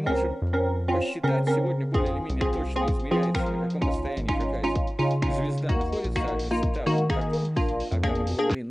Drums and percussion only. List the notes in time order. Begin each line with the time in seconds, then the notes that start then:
1.94 kick, closed hi-hat
2.06 closed hi-hat
2.29 closed hi-hat
2.41 finger snap, kick, closed hi-hat
2.53 closed hi-hat
2.76 closed hi-hat
2.88 kick, closed hi-hat
3.00 closed hi-hat
3.23 closed hi-hat
3.35 finger snap, kick, closed hi-hat
3.46 closed hi-hat
3.70 closed hi-hat
3.82 kick, closed hi-hat
3.94 closed hi-hat
4.17 closed hi-hat
4.28 finger snap, kick, closed hi-hat
4.40 closed hi-hat
4.64 closed hi-hat
4.75 kick, closed hi-hat
4.87 closed hi-hat
5.11 closed hi-hat
5.22 finger snap, kick, closed hi-hat
5.34 closed hi-hat
5.58 closed hi-hat
5.69 kick, closed hi-hat
5.81 closed hi-hat
5.93 open hi-hat
6.04 closed hi-hat
6.16 finger snap, kick, closed hi-hat
6.28 closed hi-hat
6.39 open hi-hat
6.51 closed hi-hat
6.63 kick, closed hi-hat
6.75 closed hi-hat
6.86 open hi-hat
6.98 closed hi-hat
7.09 finger snap, kick, closed hi-hat
7.21 closed hi-hat
7.33 open hi-hat
7.45 closed hi-hat
7.57 kick, closed hi-hat
7.69 closed hi-hat
7.80 open hi-hat
7.92 closed hi-hat
8.03 finger snap, kick, closed hi-hat
8.15 closed hi-hat
8.27 open hi-hat
8.39 closed hi-hat
8.50 kick, snare